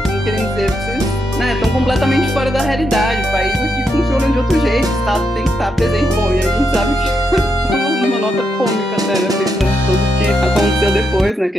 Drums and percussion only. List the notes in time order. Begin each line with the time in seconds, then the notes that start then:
0.05 kick, closed hi-hat
0.37 closed hi-hat
0.68 kick, snare, closed hi-hat
1.00 snare, closed hi-hat
1.32 closed hi-hat
1.64 kick, closed hi-hat
1.96 kick, closed hi-hat
2.28 closed hi-hat
2.59 closed hi-hat
2.91 snare, closed hi-hat
3.24 closed hi-hat
3.55 kick, closed hi-hat
3.87 kick, closed hi-hat
4.19 closed hi-hat
4.50 kick, snare, closed hi-hat
4.82 snare, closed hi-hat
5.15 closed hi-hat
5.46 kick, closed hi-hat
5.78 kick, closed hi-hat
6.11 closed hi-hat
6.42 closed hi-hat
6.74 snare, closed hi-hat
7.06 closed hi-hat
7.38 kick, closed hi-hat
8.66 snare
8.98 snare
9.14 snare
9.30 snare
9.46 snare
9.61 kick, crash
9.93 ride
10.24 ride
10.56 snare, ride
10.88 ride
11.20 kick, ride